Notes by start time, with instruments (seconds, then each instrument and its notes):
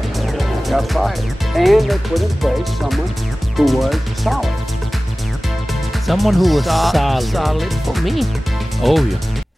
0.03 acid bass A2, snare, closed hi-hat, shaker
0.14 sub bass A1, acid bass A2, closed hi-hat, open hi-hat, shaker
0.28 acid bass E3, cross-stick, closed hi-hat, shaker
0.40 acid bass A2, synth stab E4 A4 C5, kick, closed hi-hat, open hi-hat, shaker
0.53 acid bass A2, shaker
0.65 sub bass A1, acid bass A2, closed hi-hat, open hi-hat, shaker
0.79 acid bass A2, cross-stick, closed hi-hat, shaker
0.89 acid bass A3, kick, snare, clap, closed hi-hat, shaker
1.03 acid bass A2, closed hi-hat, shaker
1.15 sub bass G1, acid bass A2, closed hi-hat, open hi-hat, shaker
1.29 acid bass E3, shaker
1.40 acid bass A2, synth stab E4 A4 C5, kick, closed hi-hat, shaker
1.54 acid bass A2, shaker
1.65 sub bass A1, acid bass C3, cross-stick, snare, closed hi-hat, open hi-hat, mid tom, shaker
1.79 acid bass C3, snare, closed hi-hat, shaker
1.90 acid bass A3, kick, snare, clap, closed hi-hat, shaker
2.05 acid bass A2, cross-stick, snare, closed hi-hat, shaker
2.16 sub bass E2, acid bass A2, closed hi-hat, open hi-hat, shaker
2.30 acid bass A2, closed hi-hat, mid tom, shaker
2.41 acid bass A2, synth stab E4 A4 C5, kick, closed hi-hat, shaker
2.55 acid bass A2, shaker
2.66 sub bass A1, acid bass A2, closed hi-hat, open hi-hat, shaker
2.80 acid bass A2, cross-stick, shaker
2.91 acid bass A3, kick, snare, clap, closed hi-hat, shaker
3.05 acid bass A2, shaker
3.16 sub bass G1, acid bass A2, closed hi-hat, open hi-hat, shaker
3.30 acid bass E3, shaker
3.42 acid bass A2, kick, closed hi-hat, shaker
3.56 acid bass A2, synth stab E4 A4 C5, closed hi-hat, shaker
3.67 sub bass A1, acid bass A2, snare, closed hi-hat, open hi-hat, mid tom, shaker
3.81 acid bass A2, snare, closed hi-hat, shaker
3.92 acid bass A3, kick, snare, clap, closed hi-hat, shaker
4.06 acid bass A2, snare, closed hi-hat, shaker
4.17 sub bass A1, acid bass A2, closed hi-hat, open hi-hat, shaker
4.31 acid bass E3, cross-stick, closed hi-hat, shaker
4.43 acid bass A2, synth stab E4 A4 C5, kick, closed hi-hat, open hi-hat, shaker
4.57 acid bass A2, shaker
4.68 sub bass A1, acid bass A2, closed hi-hat, open hi-hat, shaker
4.82 acid bass A2, cross-stick, closed hi-hat, shaker
4.93 acid bass A3, kick, snare, clap, closed hi-hat, shaker
5.07 acid bass A2, closed hi-hat, shaker
5.18 sub bass G1, acid bass A2, closed hi-hat, open hi-hat, shaker
5.32 acid bass E3, shaker
5.44 acid bass A2, synth stab E4 A4 C5, kick, closed hi-hat, shaker
5.58 acid bass A2, shaker
5.68 sub bass A1, acid bass A2, synth stab E4 A4 C5, cross-stick, snare, closed hi-hat, open hi-hat, mid tom, shaker
5.83 acid bass A2, snare, closed hi-hat, shaker
5.94 acid bass A3, kick, snare, clap, closed hi-hat, shaker
6.08 acid bass A2, cross-stick, snare, closed hi-hat, shaker
6.19 sub bass A1, acid bass A2, closed hi-hat, open hi-hat, shaker
6.33 acid bass E3, closed hi-hat, mid tom, shaker
6.44 acid bass A2, synth stab E4 A4 C5, kick, closed hi-hat, shaker
6.59 acid bass A2, shaker
6.70 sub bass A1, acid bass A2, closed hi-hat, open hi-hat, shaker
6.84 acid bass A2, cross-stick, shaker
6.94 acid bass A3, kick, snare, clap, closed hi-hat, shaker
7.09 acid bass A2, shaker
7.20 sub bass G1, acid bass A2, closed hi-hat, open hi-hat, shaker
7.34 acid bass E3, shaker
7.45 acid bass A2, kick, closed hi-hat, shaker
7.59 acid bass A2, synth stab E4 A4 C5, closed hi-hat, shaker
7.70 sub bass A1, acid bass A2, snare, closed hi-hat, open hi-hat, mid tom, shaker
7.84 acid bass A2, snare, closed hi-hat, shaker
7.94 acid bass A3, kick, snare, clap, closed hi-hat, shaker
8.10 acid bass A2, snare, closed hi-hat, shaker
8.21 sub bass A1, acid bass A2, closed hi-hat, open hi-hat, shaker
8.35 acid bass E3, cross-stick, closed hi-hat, shaker
8.46 acid bass A2, synth stab E4 A4 C5, kick, closed hi-hat, open hi-hat, shaker
8.60 acid bass A2, snare, shaker
8.71 sub bass A1, acid bass A2, closed hi-hat, open hi-hat, shaker
8.85 acid bass A2, cross-stick, snare, closed hi-hat, shaker
8.97 acid bass A3, kick, snare, clap, closed hi-hat, shaker
9.11 acid bass A2, closed hi-hat, shaker
9.22 sub bass G1, acid bass A2, closed hi-hat, open hi-hat, shaker
9.36 acid bass E3, snare, shaker